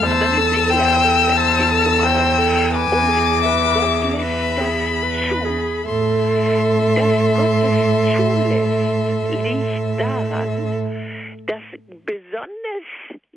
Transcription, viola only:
X:1
M:4/4
L:1/16
Q:1/4=38
K:Am
V:1 name="Viola"
c A c A c A c A B ^G B G B G B G | A16 |]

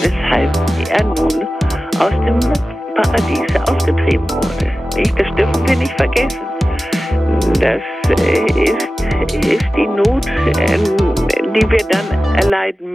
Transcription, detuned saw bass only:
X:1
M:4/4
L:1/16
Q:"Swing 16ths" 1/4=96
K:Em
V:1 name="Detuned saw bass" clef=bass
E,,,2 D,, E,,2 z2 E,,, z2 D,, z2 D,,2 A,,,- | A,,, z2 E,,2 z2 E,,4 E,,,4- E,,, | E,,,2 D,, E,,2 z2 E,,, z2 D,, z2 D,,2 A,,,- | A,,, z2 E,,2 z4 E,,, E,,,2 z4 |
E,,,2 D,, E,,2 z8 D,,2 A,,, |]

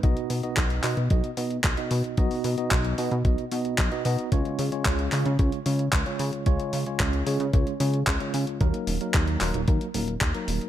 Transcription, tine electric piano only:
X:1
M:4/4
L:1/16
Q:1/4=112
K:Dbmix
V:1 name="Tine electric piano"
[=B,,=B,^D^F^d]3 [B,,B,DFd]3 [B,,B,DFd] z [B,,B,DFd] z [B,,B,DFd] z2 [B,,B,DFd]3 | [=B,,=B,^D^F^d]3 [B,,B,DFd]3 [B,,B,DFd] z [B,,B,DFd] z [B,,B,DFd]3 [B,,B,DFd] [B,DFd]2 | [D,A,DFd]3 [D,A,DFd]3 [D,A,DFd] z [D,A,DFd] z [D,A,DFd] z2 [D,A,DFd]3 | [D,A,DFd]3 [D,A,DFd]3 [D,A,DFd] z [D,A,DFd] z [D,A,DFd] z2 [D,A,DFd]3 |
[G,B,EB]3 [G,B,EB]3 [G,B,EB] z [G,B,EB] z [G,B,EB] z2 [G,B,EB]3 |]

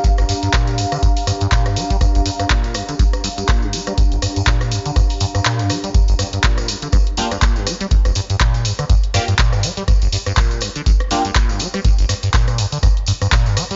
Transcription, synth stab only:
X:1
M:4/4
L:1/8
Q:"Swing 16ths" 1/4=122
K:Gm
V:1 name="Synth stab"
z8 | z8 | z8 | z4 z [B,DFG] z2 |
z4 z [B,DFG] z2 | z4 z [B,DFG] z2 | z8 |]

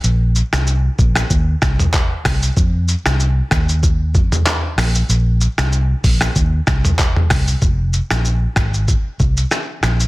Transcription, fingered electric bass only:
X:1
M:4/4
L:1/16
Q:"Swing 16ths" 1/4=95
K:Fm
V:1 name="Fingered electric bass" clef=bass
B,,,3 C,,3 B,,,2 E,,2 C,,2 z2 C,,2 | F,,3 C,,3 E,,4 F,,2 z2 B,,,2 | B,,,3 C,,3 B,,,2 E,,2 C,,2 z2 C,,2 | F,,,3 B,,,3 A,,,3 z C,,2 z2 B,,,2 |]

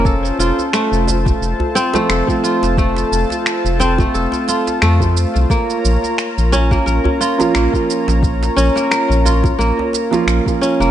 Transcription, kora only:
X:1
M:4/4
L:1/16
Q:"Swing 16ths" 1/4=88
K:Bbm
V:1 name="Kora"
=A z F z =A,4 z2 C A, A z F z | =A,4 z2 C A, =A z F z A,4 | B,4 z2 D B, B z F z B,4 | z2 D B, B z F z B,4 z2 D B, |]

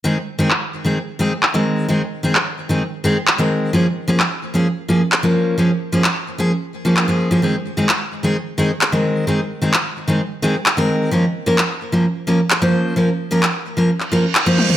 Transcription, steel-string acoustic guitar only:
X:1
M:4/4
L:1/16
Q:1/4=130
K:Ab
V:1 name="Steel-string acoustic guitar"
[E,A,CA] z2 [E,A,CA] z3 [E,A,CA] z2 [E,A,CA] z2 [E,A,CB]3 | [E,A,CA] z2 [E,A,CA] z3 [E,A,CA] z2 [E,A,CA] z2 [E,A,CB]3 | [F,B,DA] z2 [F,B,DA] z3 [F,B,DA] z2 [F,B,DA] z2 [F,B,DB]3 | [F,B,DA] z2 [F,B,DA] z3 [F,B,DA] z3 [F,B,DA]2 [F,B,DA]2 [F,B,DA] |
[E,A,CA] z2 [E,A,CA] z3 [E,A,CA] z2 [E,A,CA] z2 [E,A,CB]3 | [E,A,CA] z2 [E,A,CA] z3 [E,A,CA] z2 [E,A,CA] z2 [E,A,CB]3 | [F,B,DB] z2 [F,B,DB] z3 [F,B,DB] z2 [F,B,DB] z2 [F,B,Dc]3 | [F,B,DB] z2 [F,B,DB] z3 [F,B,DB] z2 [F,B,DB] z2 [F,B,Dc]3 |]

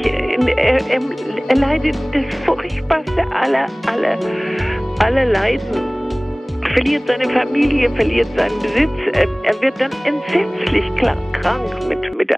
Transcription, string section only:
X:1
M:4/4
L:1/8
Q:"Swing 16ths" 1/4=79
K:F#m
V:1 name="String section"
[D,B,A]8 | [E,A,F]8 | [D,B,A]8 | [E,A,F]8 |]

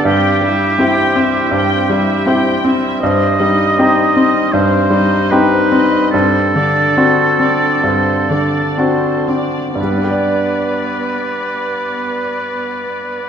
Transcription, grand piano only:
X:1
M:4/4
L:1/8
Q:1/4=72
K:G
V:1 name="Grand piano"
G,, G, [CEG] C G,, G, [CEG] C | G,, G, [C_EG] C G,, G, [CEG] C | G,, D, [CDF] C G,, D, [CDF] C | [G,,G,B,DGd]8 |]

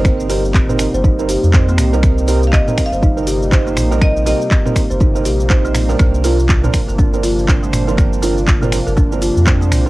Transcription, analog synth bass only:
X:1
M:4/4
L:1/16
Q:"Swing 16ths" 1/4=121
K:Cm
V:1 name="Analog synth bass" clef=bass
G,,,6- G,,, G,,,4 F,,3 C,,2- | C,,4- C,, z2 G,,,6- G,,, B,,,2- | B,,,3 z4 G,,,3 B,,,6 | C,,6 z G,,,8- G,,,- |
G,,,6- G,,, G,,,4 F,,3 C,,2 |]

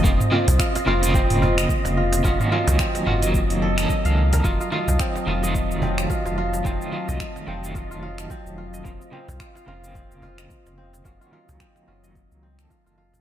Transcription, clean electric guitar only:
X:1
M:4/4
L:1/16
Q:"Swing 16ths" 1/4=109
K:none
V:1 name="Clean electric guitar"
[_D,_B,CF] z [D,B,CF] z3 [D,B,CF] [D,B,CF]8- [D,B,CF] | [_E,_B,_D_G]2 [E,_G,B,D]4 [E,B,DG] [E,G,B,]4 [E,B,DA]4- [E,B,DA] | [_E,_G,A,F] z [E,G,A,F] z3 [E,G,A,F] [E,G,A,F]8- [E,G,A,F] | [_E,_G,A,F]2 [E,G,A,F]4 [E,G,A,F] [E,G,A,F]8- [E,G,A,F] |
[_D,_B,CF] z [D,B,CF] z3 [D,B,CF] [D,B,CF]8- [D,B,CF] | [_E,_B,_D_G]2 [E,_G,B,D]4 [E,B,DG] [E,G,B,]4 [E,B,A]4- [E,B,A] |]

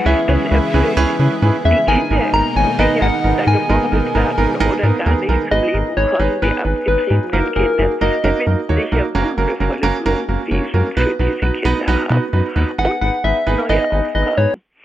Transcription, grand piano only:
X:1
M:4/4
L:1/16
Q:1/4=132
K:G#m
V:1 name="Grand piano"
[CEGB] z [CEGB] z [CEGB] z [CEGB] z [CEGB] z [CEGB] z [CEGB] z [CEGB] z | [B,DGA] z [B,DGA] z [B,DGA] z [B,DGc] z [B,DGB] z [B,DGA] z [B,DGA] z [B,DGA] z | [B,DGA] z [B,DGA] z [B,DGA] z [B,DGA] z [B,DGA] z [B,DGA] z [B,DGA] z [B,DGA] z | [B,DGB] z [B,DGA] z [B,DGB] z [B,DGB] z [B,DGB] z [B,DGB] z [B,DGB] z [B,DGB] z |
[A,DFA] z [A,DFG] z [A,DFG] z [A,DFA] z [A,DFA] z [A,DFA] z [A,DFc] z [A,DFA] z | [A,CFA] z [A,CFA] z [A,CFA] z [A,CFA] z [A,CFA] z [A,CFA] z [A,CFc] z [A,CFA] z | [B,DFB] z [B,DFB] z [B,DFB] z [B,DFB] z [B,DFB] z [B,DFB] z [B,DFB] z [B,DFB] z | [B,DGB] z [B,DGB] z [B,DGB] z [B,DGB] z [B,DGB] z [B,DGB] z [B,DGB] z [B,DGB] z |]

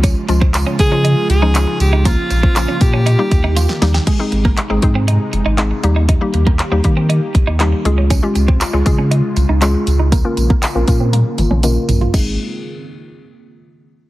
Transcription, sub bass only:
X:1
M:4/4
L:1/16
Q:1/4=119
K:Ab
V:1 name="Sub bass" clef=bass
D,,2 D,,4 D,4 D,,4 D,,2- | D,,2 B,,,4 B,,4 E,,4 E,,2 | z2 A,,,3 A,,, A,,4 F,,, A,,,3 E,,2- | E,,2 E,,3 E,, E,4 C,, E,,3 D,,2- |
D,,2 D,,3 D,, D,4 C,, D,,3 D,,2- | D,,2 B,,,3 B,,, B,,4 G,,, B,,,3 B,,,2 | A,,,2 z12 z2 |]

